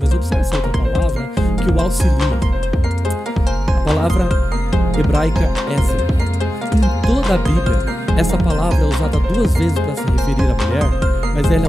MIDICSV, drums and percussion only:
0, 0, Header, 1, 2, 480
1, 0, Start_track
1, 0, Key_signature, -4, "minor"
1, 0, Tempo, 419580
1, 1567, Time_signature, 4, 2, 24, 8
1, 13350, End_track
2, 0, Start_track
2, 0, Title_t, "Drums"
2, 7, Note_on_c, 9, 42, 70
2, 8, Note_on_c, 9, 36, 98
2, 67, Note_off_c, 9, 42, 0
2, 67, Note_on_c, 9, 42, 82
2, 122, Note_off_c, 9, 36, 0
2, 127, Note_off_c, 9, 42, 0
2, 127, Note_on_c, 9, 42, 80
2, 241, Note_off_c, 9, 42, 0
2, 366, Note_on_c, 9, 37, 75
2, 368, Note_on_c, 9, 36, 98
2, 481, Note_off_c, 9, 37, 0
2, 482, Note_off_c, 9, 36, 0
2, 607, Note_on_c, 9, 39, 121
2, 607, Note_on_c, 9, 42, 87
2, 721, Note_off_c, 9, 39, 0
2, 721, Note_off_c, 9, 42, 0
2, 846, Note_on_c, 9, 37, 98
2, 846, Note_on_c, 9, 42, 71
2, 847, Note_on_c, 9, 36, 93
2, 961, Note_off_c, 9, 37, 0
2, 961, Note_off_c, 9, 42, 0
2, 962, Note_off_c, 9, 36, 0
2, 1087, Note_on_c, 9, 36, 95
2, 1087, Note_on_c, 9, 42, 44
2, 1167, Note_off_c, 9, 42, 0
2, 1167, Note_on_c, 9, 42, 60
2, 1201, Note_off_c, 9, 36, 0
2, 1247, Note_off_c, 9, 42, 0
2, 1247, Note_on_c, 9, 42, 73
2, 1361, Note_off_c, 9, 42, 0
2, 1567, Note_on_c, 9, 36, 113
2, 1567, Note_on_c, 9, 42, 73
2, 1681, Note_off_c, 9, 36, 0
2, 1681, Note_off_c, 9, 42, 0
2, 1807, Note_on_c, 9, 42, 78
2, 1921, Note_off_c, 9, 42, 0
2, 1928, Note_on_c, 9, 36, 94
2, 2042, Note_off_c, 9, 36, 0
2, 2047, Note_on_c, 9, 42, 82
2, 2161, Note_off_c, 9, 42, 0
2, 2288, Note_on_c, 9, 36, 102
2, 2403, Note_off_c, 9, 36, 0
2, 2527, Note_on_c, 9, 39, 127
2, 2527, Note_on_c, 9, 42, 89
2, 2641, Note_off_c, 9, 39, 0
2, 2641, Note_off_c, 9, 42, 0
2, 2767, Note_on_c, 9, 36, 93
2, 2767, Note_on_c, 9, 42, 77
2, 2881, Note_off_c, 9, 42, 0
2, 2882, Note_off_c, 9, 36, 0
2, 3007, Note_on_c, 9, 42, 75
2, 3122, Note_off_c, 9, 42, 0
2, 3127, Note_on_c, 9, 36, 97
2, 3241, Note_off_c, 9, 36, 0
2, 3247, Note_on_c, 9, 42, 43
2, 3327, Note_off_c, 9, 42, 0
2, 3327, Note_on_c, 9, 42, 60
2, 3407, Note_off_c, 9, 42, 0
2, 3407, Note_on_c, 9, 42, 73
2, 3487, Note_off_c, 9, 42, 0
2, 3487, Note_on_c, 9, 42, 72
2, 3601, Note_off_c, 9, 42, 0
2, 3727, Note_on_c, 9, 42, 76
2, 3841, Note_off_c, 9, 42, 0
2, 3848, Note_on_c, 9, 36, 96
2, 3962, Note_off_c, 9, 36, 0
2, 3966, Note_on_c, 9, 42, 85
2, 4081, Note_off_c, 9, 42, 0
2, 4208, Note_on_c, 9, 36, 101
2, 4322, Note_off_c, 9, 36, 0
2, 4447, Note_on_c, 9, 39, 127
2, 4447, Note_on_c, 9, 42, 88
2, 4561, Note_off_c, 9, 39, 0
2, 4561, Note_off_c, 9, 42, 0
2, 4687, Note_on_c, 9, 36, 91
2, 4687, Note_on_c, 9, 42, 72
2, 4801, Note_off_c, 9, 42, 0
2, 4802, Note_off_c, 9, 36, 0
2, 4927, Note_on_c, 9, 36, 99
2, 4927, Note_on_c, 9, 42, 75
2, 5041, Note_off_c, 9, 36, 0
2, 5041, Note_off_c, 9, 42, 0
2, 5407, Note_on_c, 9, 36, 116
2, 5407, Note_on_c, 9, 42, 70
2, 5521, Note_off_c, 9, 36, 0
2, 5522, Note_off_c, 9, 42, 0
2, 5647, Note_on_c, 9, 42, 80
2, 5762, Note_off_c, 9, 42, 0
2, 5767, Note_on_c, 9, 36, 98
2, 5882, Note_off_c, 9, 36, 0
2, 5887, Note_on_c, 9, 42, 82
2, 6002, Note_off_c, 9, 42, 0
2, 6128, Note_on_c, 9, 36, 101
2, 6243, Note_off_c, 9, 36, 0
2, 6367, Note_on_c, 9, 39, 125
2, 6367, Note_on_c, 9, 42, 91
2, 6481, Note_off_c, 9, 42, 0
2, 6482, Note_off_c, 9, 39, 0
2, 6607, Note_on_c, 9, 36, 93
2, 6607, Note_on_c, 9, 42, 79
2, 6721, Note_off_c, 9, 42, 0
2, 6722, Note_off_c, 9, 36, 0
2, 6847, Note_on_c, 9, 42, 75
2, 6962, Note_off_c, 9, 42, 0
2, 6967, Note_on_c, 9, 36, 100
2, 7081, Note_off_c, 9, 36, 0
2, 7087, Note_on_c, 9, 42, 45
2, 7167, Note_off_c, 9, 42, 0
2, 7167, Note_on_c, 9, 42, 58
2, 7247, Note_off_c, 9, 42, 0
2, 7247, Note_on_c, 9, 42, 74
2, 7327, Note_off_c, 9, 42, 0
2, 7327, Note_on_c, 9, 42, 71
2, 7441, Note_off_c, 9, 42, 0
2, 7567, Note_on_c, 9, 42, 50
2, 7627, Note_off_c, 9, 42, 0
2, 7627, Note_on_c, 9, 42, 58
2, 7687, Note_off_c, 9, 42, 0
2, 7687, Note_on_c, 9, 42, 72
2, 7688, Note_on_c, 9, 36, 94
2, 7747, Note_off_c, 9, 42, 0
2, 7747, Note_on_c, 9, 42, 82
2, 7802, Note_off_c, 9, 36, 0
2, 7807, Note_off_c, 9, 42, 0
2, 7807, Note_on_c, 9, 42, 84
2, 7922, Note_off_c, 9, 42, 0
2, 8047, Note_on_c, 9, 37, 77
2, 8048, Note_on_c, 9, 36, 101
2, 8162, Note_off_c, 9, 37, 0
2, 8163, Note_off_c, 9, 36, 0
2, 8287, Note_on_c, 9, 39, 121
2, 8287, Note_on_c, 9, 42, 87
2, 8402, Note_off_c, 9, 39, 0
2, 8402, Note_off_c, 9, 42, 0
2, 8527, Note_on_c, 9, 36, 92
2, 8527, Note_on_c, 9, 37, 97
2, 8527, Note_on_c, 9, 42, 73
2, 8641, Note_off_c, 9, 37, 0
2, 8642, Note_off_c, 9, 36, 0
2, 8642, Note_off_c, 9, 42, 0
2, 8767, Note_on_c, 9, 36, 97
2, 8767, Note_on_c, 9, 42, 47
2, 8847, Note_off_c, 9, 42, 0
2, 8847, Note_on_c, 9, 42, 62
2, 8881, Note_off_c, 9, 36, 0
2, 8927, Note_off_c, 9, 42, 0
2, 8927, Note_on_c, 9, 42, 74
2, 9042, Note_off_c, 9, 42, 0
2, 9247, Note_on_c, 9, 36, 115
2, 9247, Note_on_c, 9, 42, 71
2, 9361, Note_off_c, 9, 36, 0
2, 9361, Note_off_c, 9, 42, 0
2, 9487, Note_on_c, 9, 42, 76
2, 9602, Note_off_c, 9, 42, 0
2, 9608, Note_on_c, 9, 36, 95
2, 9722, Note_off_c, 9, 36, 0
2, 9727, Note_on_c, 9, 42, 82
2, 9841, Note_off_c, 9, 42, 0
2, 9968, Note_on_c, 9, 36, 102
2, 10083, Note_off_c, 9, 36, 0
2, 10207, Note_on_c, 9, 39, 125
2, 10207, Note_on_c, 9, 42, 91
2, 10322, Note_off_c, 9, 39, 0
2, 10322, Note_off_c, 9, 42, 0
2, 10447, Note_on_c, 9, 42, 75
2, 10448, Note_on_c, 9, 36, 96
2, 10562, Note_off_c, 9, 36, 0
2, 10562, Note_off_c, 9, 42, 0
2, 10687, Note_on_c, 9, 42, 74
2, 10802, Note_off_c, 9, 42, 0
2, 10807, Note_on_c, 9, 36, 101
2, 10922, Note_off_c, 9, 36, 0
2, 10928, Note_on_c, 9, 42, 44
2, 11008, Note_off_c, 9, 42, 0
2, 11008, Note_on_c, 9, 42, 59
2, 11088, Note_off_c, 9, 42, 0
2, 11088, Note_on_c, 9, 42, 73
2, 11168, Note_off_c, 9, 42, 0
2, 11168, Note_on_c, 9, 42, 70
2, 11282, Note_off_c, 9, 42, 0
2, 11408, Note_on_c, 9, 42, 81
2, 11522, Note_off_c, 9, 42, 0
2, 11528, Note_on_c, 9, 36, 100
2, 11643, Note_off_c, 9, 36, 0
2, 11648, Note_on_c, 9, 42, 80
2, 11763, Note_off_c, 9, 42, 0
2, 11889, Note_on_c, 9, 36, 103
2, 12003, Note_off_c, 9, 36, 0
2, 12128, Note_on_c, 9, 39, 127
2, 12128, Note_on_c, 9, 42, 89
2, 12243, Note_off_c, 9, 39, 0
2, 12243, Note_off_c, 9, 42, 0
2, 12368, Note_on_c, 9, 36, 95
2, 12368, Note_on_c, 9, 42, 74
2, 12482, Note_off_c, 9, 36, 0
2, 12482, Note_off_c, 9, 42, 0
2, 12607, Note_on_c, 9, 36, 95
2, 12607, Note_on_c, 9, 42, 73
2, 12722, Note_off_c, 9, 36, 0
2, 12722, Note_off_c, 9, 42, 0
2, 13087, Note_on_c, 9, 36, 115
2, 13087, Note_on_c, 9, 42, 73
2, 13202, Note_off_c, 9, 36, 0
2, 13202, Note_off_c, 9, 42, 0
2, 13350, End_track
0, 0, End_of_file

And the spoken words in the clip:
Mas observe essa outra palavra que o auxilie. A palavra hebraica Ezer. Em toda a Bíblia, essa palavra é usada duas vezes para se referir à mulher, mas ela é